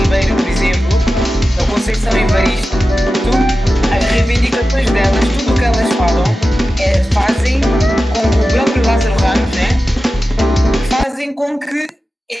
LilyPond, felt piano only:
\new Staff \with { instrumentName = "Felt piano" } { \time 4/4 \key e \minor \tempo 4 = 174 <a c' d' e' g'>8. <a c' d' e' g'>8. <a c' d' e' g'>16 r4. <a c' d' e' g'>8. | r2 <g b d' e' fis'>16 <g b d' e' fis'>8 <g b d' e' fis'>16 r8. <g b d' e' fis'>16~ | <g b d' e' fis'>8. <g b d' e' fis'>8. <g b d' e' fis'>16 r8. <g b d' e' a'>4. | r2 <a b d' e' g'>16 <a b d' e' g'>8 <a b d' e' g'>16 r8. <a b d' e' g'>16~ |
<a b d' e' g'>8. <a b d' e' g'>8. <a b d' e' g'>16 r8. <a b d' e' b'>4 r8 | r2 <a b d' e' g'>16 <a b d' e' g'>8 <a b d' e' g'>16 r8. <a b d' e' g'>16~ | <a b d' e' g'>8. <a b d' e' g'>8. <a b d' e' g'>16 r8. <a b d' e' b'>4. | r2 <a c' d' e' g'>16 <a c' d' e' g'>8 <a c' d' e' g'>16 r8. <a c' d'>16 | }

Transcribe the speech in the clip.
Ribeiro, por exemplo, da Conceição Evaristo, as reivindicações delas, tudo o que elas falam, é, fazem com que o próprio Lázaro Ramos, né, fazem com que